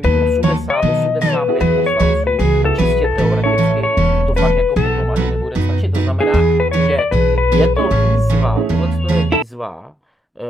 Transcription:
X:1
M:4/4
L:1/8
Q:"Swing" 1/4=152
K:A
V:1 name="Electric slide guitar"
B2 c ^d3 B2 | B c2 B G A B A- | A c2 c3 B2 | A4 z3 G- |
G B c d B B2 c- | c6- c A |]
V:2 name="Hollow-body jazz guitar"
z8 | z8 | z8 | z8 |
z8 | z6 z E |]
V:3 name="Honky-tonk piano"
z6 z [B,EFG]- | [B,EFG]2 z3 [B,EFG]3 | z [A,CEA]3 z4 | z6 z [B,DEG] |
z6 z [A,CEG] | z3 [A,CEG] z4 |]
V:4 name="Steel-string acoustic guitar"
[^D,F,B,^DA] z [D,F,B,DA] z [D,F,B,DA] z [D,F,B,DA] z | [E,F,B,FG] z [E,F,B,FG] z [E,F,B,FG] z [E,F,B,FG] z | [C,E,A,CA] z [C,E,A,CA] z [C,E,A,CA] z [C,E,A,CA] z | [B,,F,B,^DF] z [B,,F,B,DF] z [B,,F,B,DF] z [B,,F,B,DF] z |
[E,B,DG] z [E,B,DG] z [E,B,DG] z [E,B,DG] z | [C,E,A,CG] z [C,E,A,CG] z [C,E,A,CG] z [C,E,A,CG] z |]
V:5 name="Upright bass" clef=bass
^D,,4 B,,4 | E,,2 D,,2 C,,2 B,,,2 | A,,,4 E,,,4 | B,,,4 F,,4 |
E,,4 B,,,4 | A,,,4 E,,4 |]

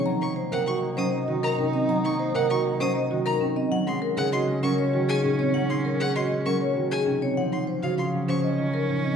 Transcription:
X:1
M:6/4
L:1/8
Q:1/4=197
K:Gblyd
V:1 name="Violin"
z d' z g d' z e' z2 b z2 | z d' z g d' z e' z2 b z2 | z c' z g c' z d' z2 a z2 | z c' z g c' z d' z2 a z2 |
z c' z f c' z d' z4 z |]
V:2 name="Vibraphone"
b z c z g z c e z B z e | b z c z g z c e z B z e | g z B z e z B d z A z d | g z B z e z B d z A z d |
g z c z f z c e z B z e |]
V:3 name="Marimba"
z E z B G z D z G z D C | z E z B G z D z G z D C | z E z A G z D z G z D C | z E z A G z D z G z D C |
z E z G F z D z F z D C |]
V:4 name="Soprano saxophone"
E12- | E8- E3 z | D12- | D8- D3 z |
D12 |]
V:5 name="Harp" clef=bass
G, B,2 C,2 B, G,2 E,2 C,2 | G, B,2 C,2 B, G,2 E,2 C,2 | G, A,2 D,2 A, G,2 E,2 B,,2 | G, A,4 A, G,2 E,2 C,2 |
F,3 D,2 G, F,2 E,2 B,,2 |]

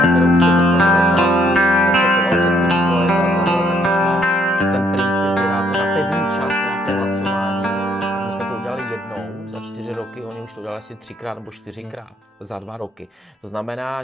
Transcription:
X:1
M:6/8
L:1/8
Q:3/8=53
K:Gdor
V:1 name="Clean electric guitar" clef=bass
F,, F, G, F, G, C | F,, F, G, F, G, C | G,, G, B, G, B, D | G,, G, B, G, B, D |
A,, A, C A, C E | A,, A, C A, C E |]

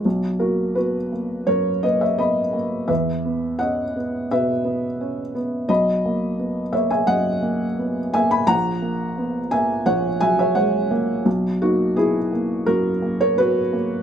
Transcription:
X:1
M:4/4
L:1/16
Q:1/4=85
K:B
V:1 name="Felt piano"
z2 [FA]2 [FB]4 [Ac]2 [Bd] [ce] [db]4 | [Be]4 [df]4 [Be]6 z2 | [db]6 [ce] [eg] [df]6 [eg] [gb] | [fa]6 [eg]2 [cf]2 [eg] [ce] [cf]4 |
z2 [DF]2 [EG]4 [FA]3 [Ac] [FB]4 |]
V:2 name="Felt piano"
B,,,2 A,2 B,2 A,2 F,,2 A,2 B,2 A,2 | E,,2 B,2 C2 B,2 B,,2 B,2 C2 B,2 | B,,,2 A,2 B,2 A,2 F,,2 A,2 B,2 A,2 | A,,,2 A,2 B,2 A,2 A,,,2 F,2 G,2 A,2 |
B,,,2 A,2 B,2 A,2 F,,2 A,2 B,2 A,2 |]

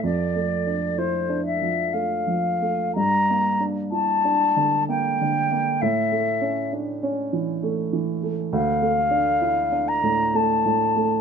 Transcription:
X:1
M:3/4
L:1/8
Q:1/4=64
K:Dm
V:1 name="Flute"
d2 c e f2 | b z a2 g2 | e2 z4 | f3 b a2 |]
V:2 name="Grand piano"
(3F,, A, D (3E D F, (3A, F, A, | (3G,, B, D (3E D D, (3B, D, B, | (3A,, A, ^C (3D C E, (3A, E, A, | (3D,, A, D (3E D A,, (3A, A,, A, |]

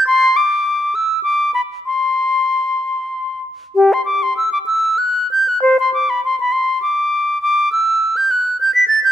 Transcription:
X:1
M:6/8
L:1/16
Q:3/8=66
K:C
V:1 name="Flute"
c'2 d'4 e'2 d'2 b2 | c'8- c'2 z2 | [K:Dmix] G c' d' c' e' d' e'2 f'2 g' f' | c c' d' b c' b c'2 d'4 |
d'2 e'3 g' f'2 g' b' a' g' |]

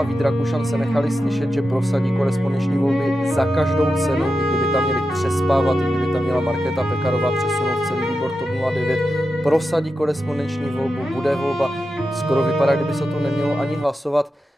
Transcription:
X:1
M:4/4
L:1/16
Q:1/4=71
K:F#
V:1 name="Cello"
A,6 G,2 F,6 C2 | [K:Ebm] E4 A4 G6 B2 | A6 B2 c6 z2 | C4 F4 E4 =D4 |]
V:2 name="Harp" clef=bass
[A,,F,A,C] F, A, F, C A, F, A, A,, F, A, F, C A, F, A, | [K:Ebm] G,, E, G, E B, G, E G, G,, E, G, E B, G, E G, | A,, E, G, E C G, E G, A,, E, G, E C G, E G, | A,, A, F, F C F, F F, =A,, E, F, F B,, F, _A, F |]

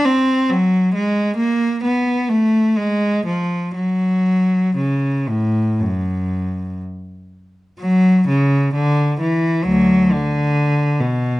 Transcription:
X:1
M:4/4
L:1/8
Q:1/4=64
K:F#m
V:1 name="Cello" clef=bass
^B, F, G, ^A, =B, =A, G, ^E, | F,2 C, A,, F,,2 z2 | F, C, D, E, [D,,F,] D,2 B,, |]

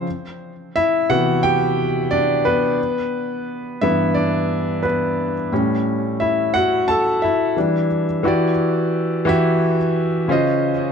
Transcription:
X:1
M:4/4
L:1/16
Q:"Swing 16ths" 1/4=88
K:Em
V:1 name="Grand piano"
z4 [Ee]2 [Ff]2 [Gg]4 [Dd]2 [B,B]2- | [B,B]6 [Ee]2 [Dd]4 [B,B]3 z | z4 [Ee]2 [Ff]2 [Aa]2 [Ee]4 z2 | [E,EFGd]2 z4 [E,EFGe]2 z4 [^C,^C^E^B^d]2 z2 |]
V:2 name="Grand piano" clef=bass
z6 [C,E,B,]6 z4 | z6 [G,,E,B,]6 z4 | [A,,G,^C]12 [E,G,D]2 z2 | z16 |]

